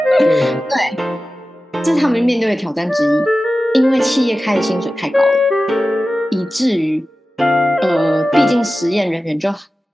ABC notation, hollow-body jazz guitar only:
X:1
M:4/4
L:1/8
Q:"Swing" 1/4=106
K:Bb
V:1 name="Hollow-body jazz guitar"
z [C,B,EG] z [F,EAc] z2 [F,EAc]2 | z6 [B,DAc]2 | [A,^CGB] z3 [A,CGB] z3 | z2 [D,CFA] z2 [D,CFA] z2 |]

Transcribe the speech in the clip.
对，这是他们面对的挑战之一，因为企业开的薪水太高了，以至于呃，毕竟实验人员就